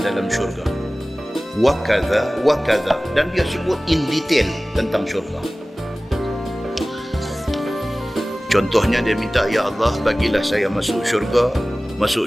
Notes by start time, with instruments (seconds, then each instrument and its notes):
Already playing: reed electric piano F3 A#3 C4 D4 G4, violin section C5 C6
0.00 trombone section A#2 A#3
0.16 muted clean electric guitar stroke
0.31 fingered electric bass B1, clean electric guitar G4 C5 D5, closed hi-hat, tambourine
0.50 muted clean electric guitar stroke, closed hi-hat
0.65 fingered electric bass C2, reed electric piano E3 A#3 C4 D4 G4, clean electric guitar F4 A#4 D5, violin section E5 E6, kick, closed hi-hat, tambourine
0.71 reed electric piano F3
1.00 muted clean electric guitar stroke, closed hi-hat, tambourine
1.18 clean electric guitar F4 A#4 D5
1.34 flugelhorn C5, muted clean electric guitar stroke, snare, closed hi-hat, tambourine
1.52 muted fingered electric bass stroke, closed hi-hat
1.68 fingered electric bass E2, clean electric guitar F4 A#4 E5, kick, closed hi-hat, tambourine
1.86 flugelhorn E5, muted clean electric guitar stroke
2.01 reed electric piano A#3 C4 D4 F4, clean electric guitar F4 A#4 D5, flugelhorn D5, kick, closed hi-hat
2.10 reed electric piano G4
2.37 muted clean electric guitar stroke, muted fingered electric bass stroke, closed hi-hat
2.55 fingered electric bass D2, muted clean electric guitar stroke
2.71 flugelhorn C5, muted clean electric guitar stroke, snare, closed hi-hat, tambourine
2.89 muted clean electric guitar stroke
3.04 fingered electric bass E1, clean electric guitar F4 A#4 D5, closed hi-hat, tambourine
3.23 muted clean electric guitar stroke
3.38 fingered electric bass F1, reed electric piano F3 A3 C4 D4 G#4, clean electric guitar F4 A4 D5, flugelhorn A4, violin section D5 D6, kick, closed hi-hat, tambourine
3.47 reed electric piano A4
3.73 muted clean electric guitar stroke, closed hi-hat, tambourine
3.91 clean electric guitar F4 A4 D5, kick
4.07 muted clean electric guitar stroke, snare, closed hi-hat, tambourine
4.25 muted fingered electric bass stroke, closed hi-hat
4.41 fingered electric bass A1, clean electric guitar F4 A4 E5, kick, closed hi-hat, tambourine
4.59 muted clean electric guitar stroke
4.74 reed electric piano F3 A3 C4 D4 A4, muted clean electric guitar stroke, kick, closed hi-hat
4.93 clean electric guitar F4 A4 D5
5.09 muted clean electric guitar stroke, muted fingered electric bass stroke, closed hi-hat, tambourine
5.27 fingered electric bass F1, muted clean electric guitar stroke
5.43 muted clean electric guitar stroke, snare, closed hi-hat, tambourine
5.61 violin section D4 D5, muted clean electric guitar stroke
5.70 violin section E4 E5
5.77 fingered electric bass A1, clean electric guitar F4 A4 D5, violin section F4 F5, closed hi-hat, tambourine
5.88 violin section G4 G5
5.96 violin section A4 A5, muted clean electric guitar stroke, closed hi-hat
6.05 violin section A#4 A#5
6.11 fingered electric bass A#1, trombone section A#2 A#3, reed electric piano F3 A#3 C4 D4 F4, clean electric guitar G4 C5 D5, violin section C5 C6, kick, closed hi-hat, tambourine, muted conga
6.19 reed electric piano G4
6.45 muted clean electric guitar stroke, closed hi-hat, tambourine, muted conga
6.64 clean electric guitar G4 C5 D5
6.79 trombone section C3 C4, flugelhorn C5, muted clean electric guitar stroke, snare, closed hi-hat, tambourine, high conga
6.98 muted fingered electric bass stroke, closed hi-hat
7.13 fingered electric bass D2, trombone section A#2 A#3, clean electric guitar G4 C5 E5, kick, open hi-hat, tambourine, muted conga, low conga
7.32 flugelhorn E5, muted clean electric guitar stroke
7.47 trombone section D3 D4, reed electric piano F3 A#3 C4 D4 G4, flugelhorn D5, muted clean electric guitar stroke, kick, closed hi-hat, tambourine, muted conga
7.66 clean electric guitar G4 C5 D5
7.81 fingered electric bass A#1, trombone section C3 C4, muted clean electric guitar stroke, closed hi-hat, tambourine
8.00 flugelhorn A#4, muted clean electric guitar stroke
8.16 clean electric guitar G4 C5 D5, flugelhorn C5, snare, closed hi-hat, tambourine, high conga
8.33 muted clean electric guitar stroke
8.49 fingered electric bass A1, clean electric guitar G4 C5 D5, closed hi-hat, tambourine, high conga
8.67 flugelhorn A#4, muted clean electric guitar stroke
8.83 fingered electric bass A#1, trombone section A#2 A#3, reed electric piano F3 A#3 C4 D4 G4, clean electric guitar G4 C5 D5, kick, closed hi-hat, tambourine
9.17 muted clean electric guitar stroke, closed hi-hat, tambourine, muted conga
9.36 clean electric guitar G4 C5 D5, kick
9.51 trombone section C3 C4, muted clean electric guitar stroke, snare, closed hi-hat, tambourine, high conga
9.70 muted fingered electric bass stroke, snare, closed hi-hat
9.85 fingered electric bass D2, trombone section D3 D4, clean electric guitar G4 C5 E5, kick, closed hi-hat, tambourine, muted conga
10.04 muted clean electric guitar stroke
10.18 reed electric piano F3 A#3 C4 C#4 G4, muted clean electric guitar stroke, kick, closed hi-hat, tambourine, muted conga, low conga
10.26 reed electric piano D4
10.38 clean electric guitar G4 C5 D5
10.52 trombone section C3 C4, muted clean electric guitar stroke, muted fingered electric bass stroke, closed hi-hat, tambourine, low conga
10.72 fingered electric bass A#1, muted clean electric guitar stroke
10.87 trombone section A#2 A#3, muted clean electric guitar stroke, snare, closed hi-hat, tambourine, high conga
11.07 muted clean electric guitar stroke
11.21 fingered electric bass B1, clean electric guitar G4 C5 D5, violin section A4 A5, open hi-hat, tambourine, high conga
11.31 violin section A#4 A#5
11.39 violin section C5 C6, muted clean electric guitar stroke, closed hi-hat
11.48 violin section D5 D6
11.54 fingered electric bass C2, reed electric piano F3 A#3 C4 D4 G4, clean electric guitar F4 A#4 D5, violin section E5 E6, kick, closed hi-hat, tambourine, muted conga
11.89 muted clean electric guitar stroke, closed hi-hat, tambourine, muted conga
12.07 clean electric guitar F4 A#4 D5